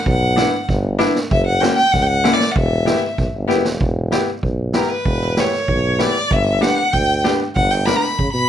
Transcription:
0.06 0.44 B1 loud
0.06 0.66 F#5 medium
0.06 kick medium
0.36 0.53 B3 medium
0.36 0.52 D4 medium
0.36 0.53 E4 medium
0.36 snare medium
0.69 1.06 G1 loud
0.69 kick medium
0.69 snare soft
0.98 1.15 B3 medium
0.98 1.15 D4 medium
0.98 1.15 E4 loud
0.98 snare medium
1.16 snare medium
1.31 1.68 F#1 loud
1.31 1.45 E5 medium
1.31 kick medium
1.47 1.62 F#5 medium
1.60 1.77 A#3 medium
1.60 1.77 C#4 medium
1.60 1.78 F#4 medium
1.60 1.75 G5 medium
1.60 snare medium
1.76 1.94 G5 loud
1.92 2.31 C#2 medium
1.92 2.04 F#5 medium
1.92 kick medium
1.92 snare soft
2.03 2.08 G5 medium
2.07 2.35 F#5 loud
2.24 2.40 A#3 medium
2.24 2.40 C#4 medium
2.24 2.40 E4 medium
2.24 snare medium
2.34 2.53 D5 medium
2.40 snare medium
2.52 3.18 E5 medium
2.52 2.57 F#5 medium
2.52 kick medium
2.56 2.93 E1 loud
2.86 3.02 B3 medium
2.86 3.02 E4 medium
2.86 3.02 G4 medium
2.86 snare medium
3.18 3.27 B1 medium
3.18 kick medium
3.18 snare soft
3.35 3.49 G1 medium
3.48 3.64 F#1 medium
3.48 3.64 B3 medium
3.48 3.64 E4 medium
3.48 3.64 G4 medium
3.48 snare medium
3.65 3.80 E1 medium
3.65 snare medium
3.81 4.18 E1 loud
3.81 kick medium
4.11 4.27 B3 medium
4.11 4.27 E4 medium
4.11 4.28 G4 medium
4.11 snare medium
4.43 4.80 B1 medium
4.43 kick medium
4.73 4.90 B3 medium
4.73 4.90 E4 medium
4.73 4.90 G4 medium
4.73 4.91 A#4 medium
4.73 snare medium
4.89 5.41 B4 medium
5.05 5.43 E1 medium
5.05 kick medium
5.21 snare soft
5.37 5.53 B3 soft
5.37 5.53 E4 medium
5.37 5.53 G4 medium
5.37 6.03 C#5 medium
5.37 snare medium
5.53 snare soft
5.68 6.06 B1 loud
5.68 kick medium
5.99 6.15 B3 medium
5.99 6.15 E4 medium
5.99 6.15 G4 medium
5.99 6.34 D5 medium
5.99 snare medium
6.31 6.68 G1 loud
6.31 6.64 E5 medium
6.31 kick medium
6.61 6.77 B3 medium
6.61 6.77 D4 medium
6.61 6.77 G4 medium
6.61 6.94 F#5 medium
6.61 snare medium
6.93 7.31 D2 medium
6.93 7.24 G5 medium
6.93 kick medium
7.24 7.40 B3 medium
7.24 7.40 D4 medium
7.24 7.40 G4 medium
7.24 snare medium
7.55 7.93 G1 loud
7.55 7.73 F#5 loud
7.55 kick medium
7.71 7.87 G5 medium
7.71 snare soft
7.86 8.02 B3 medium
7.86 8.02 D4 medium
7.86 8.02 A#4 medium
7.86 7.97 B5 medium
7.86 snare medium
7.96 8.03 A#5 medium
8.02 8.32 B5 medium
8.02 snare soft
8.19 8.32 C#3 medium
8.19 kick medium
8.32 8.48 B2 medium
8.32 8.49 B5 medium

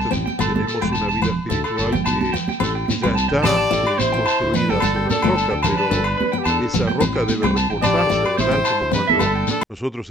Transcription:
0.01 shekere soft
0.11 0.25 A1 medium
0.11 0.28 C4 medium
0.11 0.24 G5 medium
0.11 low conga medium
0.11 shekere medium
0.26 0.36 G5 medium
0.26 high conga medium
0.26 shekere soft
0.39 0.63 G1 medium
0.39 0.56 B3 medium
0.39 0.51 A4 medium
0.39 low agogo medium
0.39 shekere medium
0.55 0.65 A4 medium
0.55 high conga medium
0.67 0.79 A4 medium
0.67 shekere medium
0.81 1.38 E1 medium
0.81 0.99 A3 medium
0.81 0.92 G5 medium
0.81 low agogo medium
0.93 1.05 A5 medium
0.93 shekere medium
1.09 1.19 A5 medium
1.09 shekere soft
1.22 1.39 B3 medium
1.22 low conga medium
1.22 low agogo medium
1.22 shekere medium
1.49 1.63 D2 medium
1.49 1.61 A4 medium
1.49 muted steel-string acoustic guitar stroke medium
1.49 shekere medium
1.64 1.75 A4 medium
1.64 low agogo medium
1.64 shekere soft
1.77 2.01 G1 medium
1.77 1.89 A4 medium
1.77 shekere medium
1.92 2.09 B3 medium
1.92 2.03 G5 medium
1.92 high conga medium
1.92 low conga medium
1.92 shekere soft
2.05 2.29 B1 medium
2.05 2.17 A5 medium
2.05 low agogo medium
2.05 shekere medium
2.21 2.31 A5 medium
2.21 high conga medium
2.21 shekere soft
2.33 2.50 B3 medium
2.33 2.45 G5 medium
2.33 low conga medium
2.33 shekere medium
2.48 2.58 G5 medium
2.48 high conga medium
2.48 shekere soft
2.60 2.84 A1 medium
2.60 2.77 C4 medium
2.60 2.72 A4 medium
2.60 low agogo medium
2.60 shekere medium
2.75 2.85 G5 medium
2.88 high conga medium
2.88 shekere loud
3.02 3.27 C2 medium
3.02 3.20 A3 medium
3.02 3.13 G5 medium
3.02 low agogo medium
3.15 3.27 A5 medium
3.15 shekere medium
3.29 3.65 A1 medium
3.29 3.39 G5 medium
3.43 3.60 C4 medium
3.43 4.03 G4 medium
3.43 4.00 D5 loud
3.43 3.55 A5 medium
3.43 low conga medium
3.43 low agogo medium
3.43 shekere loud
3.57 3.68 A5 medium
3.71 3.84 A1 medium
3.71 3.87 E4 medium
3.71 3.83 A4 medium
3.71 shekere medium
3.87 low agogo medium
3.98 4.22 A1 medium
3.98 4.57 E4 medium
3.98 4.10 C5 medium
3.98 4.57 C5 medium
3.98 high conga medium
3.98 shekere loud
4.12 4.30 C4 medium
4.12 4.23 G5 medium
4.26 4.38 A5 medium
4.26 low agogo medium
4.26 shekere medium
4.43 4.52 D2 medium
4.54 4.70 C4 medium
4.54 4.71 D4 medium
4.54 4.71 B4 loud
4.54 low conga medium
4.54 shekere medium
4.69 4.81 F#1 medium
4.69 5.10 D4 medium
4.69 5.09 A4 medium
4.69 4.79 G5 medium
4.69 high conga medium
4.80 5.05 G1 loud
4.80 4.98 B3 medium
4.80 4.92 A4 medium
4.80 low agogo medium
4.80 shekere medium
4.96 5.06 G5 medium
5.09 5.61 D4 medium
5.09 5.61 A4 medium
5.09 high conga medium
5.09 shekere medium
5.22 5.46 G1 medium
5.22 5.40 A3 medium
5.22 5.33 G5 medium
5.22 low agogo medium
5.36 5.48 A5 medium
5.36 shekere medium
5.50 5.74 D2 medium
5.50 5.60 G5 medium
5.63 5.80 A3 medium
5.63 6.40 B4 medium
5.63 5.75 A5 medium
5.63 low conga medium
5.63 low agogo medium
5.63 shekere medium
5.67 6.39 D4 medium
5.78 5.88 A5 medium
5.90 6.14 G1 medium
5.90 6.08 D4 medium
5.90 6.02 A4 medium
5.90 shekere medium
6.04 low agogo medium
6.17 6.30 B4 medium
6.17 high conga medium
6.32 6.50 B3 medium
6.32 6.42 G5 medium
6.37 6.48 B3 medium
6.37 6.48 G4 medium
6.44 6.58 E2 medium
6.44 6.57 A5 medium
6.44 low agogo medium
6.44 shekere medium
6.48 6.87 D4 medium
6.48 6.87 A4 medium
6.74 6.86 G1 medium
6.74 6.90 B3 medium
6.74 low conga medium
6.74 shekere loud
6.87 6.98 G5 medium
6.87 high conga medium
7.00 7.24 A1 loud
7.00 7.17 C4 medium
7.00 muted clean electric guitar stroke medium
7.00 low agogo medium
7.00 shekere medium
7.15 7.25 G5 medium
7.28 high conga medium
7.28 shekere loud
7.43 7.66 C2 loud
7.43 7.59 A3 medium
7.43 7.53 G5 medium
7.43 low agogo medium
7.57 7.68 A5 medium
7.57 shekere medium
7.70 8.04 A1 medium
7.70 7.80 G5 medium
7.82 7.99 C4 medium
7.82 8.36 G4 medium
7.82 8.34 D5 loud
7.82 7.95 A5 medium
7.82 low conga medium
7.82 low agogo medium
7.82 shekere medium
7.97 8.07 A5 medium
8.10 8.24 A1 medium
8.10 8.26 E4 medium
8.10 8.22 A4 medium
8.10 shekere medium
8.26 low agogo medium
8.37 8.61 A1 medium
8.37 8.90 E4 medium
8.37 8.49 C5 medium
8.37 8.89 C5 medium
8.37 high conga medium
8.37 shekere loud
8.51 8.68 C4 medium
8.51 8.63 G5 medium
8.65 8.77 A5 medium
8.65 low agogo medium
8.65 shekere medium
8.81 8.91 D2 medium
8.91 9.08 C4 medium
8.91 9.09 D4 medium
8.91 9.12 B4 medium
8.91 low conga medium
8.91 shekere medium
9.07 9.19 E2 medium
9.07 9.49 D4 medium
9.07 9.49 A4 medium
9.07 9.17 E5 medium
9.07 high conga medium
9.19 9.43 G1 loud
9.19 9.37 B3 medium
9.19 9.32 A4 medium
9.19 low agogo medium
9.19 shekere medium
9.35 9.45 G5 medium
9.47 9.63 D4 medium
9.47 9.63 A4 medium
9.47 high conga medium
9.47 shekere medium

